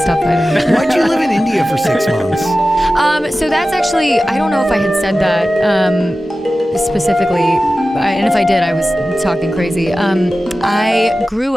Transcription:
Already playing: A#4 G5
0.06 G4
0.22 F4 F5
0.36 F4
0.50 D4 D5
0.65 C4 D#5
0.81 A5
0.95 C5 D#5
1.10 C5 G5
1.25 G5
1.40 D#5
1.55 D#3 G5
1.70 C5
1.85 A4 D#5
1.99 G4
2.14 G4
2.29 D#4 G5
2.44 F3 A5
2.59 D5
2.75 F4
2.89 F4
3.04 C5
3.19 A4
3.34 A#3
3.49 G5
3.64 D#5
3.79 D5 F5
3.93 D5 F5
4.08 A#4 F5
4.23 G3 G5
4.52 D#4 D#5
4.68 G4 D5
4.83 G4
4.98 D5
5.11 D#3 D#5
5.26 C5
5.42 A4
5.56 G4
5.72 G4
5.86 D#4
6.00 A#3
6.30 G5
6.45 A#4
6.60 A#4
6.75 F5
6.90 D3
7.05 A#4 F5
7.19 G4
7.33 F4 A5
7.48 F4
7.63 D4
7.77 C4 G5
8.08 A5
8.22 C5 F5
8.52 G5
8.67 D#3 D#5
8.82 C5
8.97 A4
9.12 G4
9.27 G4
9.42 D#4
9.56 F3
9.86 D5
10.02 F4
10.16 F4
10.31 C5
10.46 A#3
10.62 G5
10.76 D#5
10.91 D5 F5
11.07 D5
11.21 A#4 F5

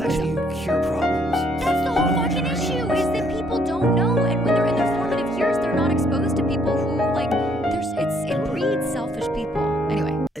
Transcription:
0.04 D#1 D#2 A#4
0.37 C#5
0.68 C#4 D#4 F#4 D#5
1.01 C#4 D#4 F#4 F5
1.33 F#5
1.65 C#4 D#4 F#4 F5
1.96 A#1 F#5
2.58 C#4 D#4 F#4
2.90 C#4 D#4 F#4 D#5
3.51 C#4 D#4 F#4
3.81 A#1 A#2 A#4
4.17 C#5
4.45 A#3 C#4 G#4 D#5
4.77 A#3 C#4 G#4 F5
5.11 C#5
5.40 A#3 C#4 G#4 D#5
5.72 F1 F2 C#5
6.36 A#3 C#4 G#4
6.66 A#3 C#4 G#4 C#5
6.99 D#5 G#5
7.16 F5
7.31 A#3 C#4 G#4 C#5 F#5
7.64 G#2 F5
7.97 D#3 D#5
8.30 C3 C#5
8.61 D#4 C5
9.21 A#4
9.55 D#2 G#4
9.87 D#3
10.19 C4

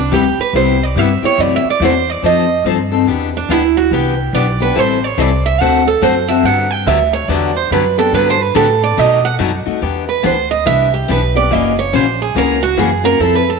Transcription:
Already playing: C2
0.00 D4
0.11 D2 C3 G3 B3 E4 G4
0.38 B4, muted upright bass stroke
0.53 C2 C3 G3 B3 E4 G4 C5
0.83 D5
0.96 G2 C3 G3 B3 E4 G4 E5
1.23 B3 E4 G4 C#5, muted upright bass stroke
1.38 F#2 C3 E3 A3 E4 F#4 D5
1.56 E5
1.65 muted upright bass stroke
1.70 D5
1.80 E2 C3 E3 A3 E4 F#4
1.85 C5
2.10 D5
2.22 F2 F3 C4 D#4 A4 D#5
2.64 G2 F3 C4 D#4 A4
2.92 C4 D#4 A4
3.07 E2 E3 B3 D4 G4
3.37 D4
3.49 D2 E3 B3 D4 E4 G4
3.77 F#4
3.91 C2 E3 B3 D4 G4
4.33 B1 E3 B3 D4 G4 D5
4.60 B3 D4 G4 B4
4.75 A1 E3 G3 C4 E4 A4 C5
5.04 C#5
5.18 C2 E3 G3 C4 E4 A4 D5
5.46 E5
5.60 D2 D3 A3 C4 F#4 A4 F#5
5.87 A4
6.02 F#2 D3 A3 C4 F#4 A4 C5
6.28 C4 F#4 A4 E5
6.43 G2 D3 F#3 B3 D4 G4 F#5
6.71 G5
6.86 D2 D3 F#3 B3 D4 G4 E5
7.13 C#5
7.28 E2 D3 F#3 B3 D4 G4 D5
7.56 C5
7.71 F#2 D3 F#3 B3 D4 G4 B4
7.98 B3 D4 G4 A4
8.12 G2 D3 F#3 B3 D4 G4 B4
8.30 C5
8.42 B4
8.55 A2 D3 F#3 B3 D4 G4 A4
8.84 D5
8.97 B2 F#3 A3 D#4 F#4 D#5
9.25 F#5
9.39 F#2 B2 F#3 A3 D#4 F#4
9.66 A3 D#4 F#4, muted upright bass stroke
9.81 E2 E3 B3 D4 G4
10.09 B4
10.23 D2 E3 B3 D4 G4 C5
10.51 D#5
10.66 C2 E3 B3 D4 G4 E5
10.94 G4
11.08 B1 E3 B3 D4 G4 B4
11.35 B3 D4 G4 D5
11.50 F#1 C#3 E3 A#3 C#4 F#4 D#5
11.79 C#5
11.93 A#1 C#3 E3 A#3 C#4 F#4 C5
12.22 G#4
12.35 C#2 C#3 E3 A#3 C#4 F#4 A#4
12.63 F#4
12.77 F#2 C#3 E3 A#3 C#4 F#4 G#4
13.04 A#3 C#4 F#4 A#4
13.19 F2 F3 C4 E4 A4
13.35 B4
13.50 A4

